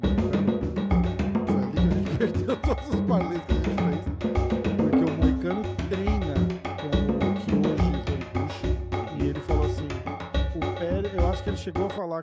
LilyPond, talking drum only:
\new Staff \with { instrumentName = "Talking drum" } { \clef bass \time 12/8 \key f \major \tempo 4. = 140 g8 a8 g8 a4 g8 f4 g8 a8 g4 | f8 g4 a4. r4 g8 f4 r8 | a8 g8 f4. a4 a8 g8 a8 c'4 | c'1 f2 |
g8 a8 g8.~ g32 a32 g8 a8 f2.~ | f1~ f4 r4 | r1. | }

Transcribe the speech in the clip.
o Moicano, foi ali que a gente perdeu todos os parlays que a gente fez, porque o Moicano treina com o Kyoji Horiguchi, uhum. e ele falou assim o Pérez, eu acho que ele chegou a falar